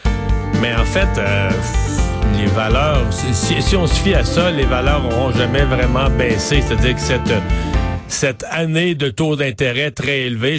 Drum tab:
CC |--------|--------|--------|--------|
HH |xxxxxxxx|xxxxxxxx|xxxxxxxx|xxxxxxxo|
SD |--o---o-|--o---o-|--o---o-|--o---o-|
BD |oo-oo--o|oo-oo--o|oo-oo--o|oo-oo--o|

CC |x-------|
HH |--------|
SD |--------|
BD |o-------|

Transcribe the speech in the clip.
Mais en fait, euh, les valeurs, si, si, on se fie à ça, les valeurs n'auront jamais vraiment baissé. C'est-à-dire que cette cette année de taux d'intérêt très élevé.